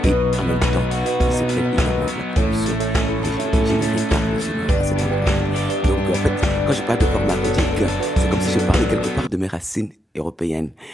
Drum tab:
HH |x-x-x-xxx-x-x-x-|x-xxx-xxx-xxx-x-|x-x-x-xxx-x-x-x-|x-xxx-xxx-xxx-x-|
SD |----o-------o---|----o----o--o---|----o-------o---|----o----o--o---|
BD |o---o---o---o---|o---o---o---o---|o---o---o---o---|o---o---o---o---|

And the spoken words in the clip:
Et en même temps, il se plaît énormément de la pollution générée par Usinor à cet endroit-là. Donc en fait, quand je parle de forme ardique, c'est comme si je parlais quelque part de mes racines européennes.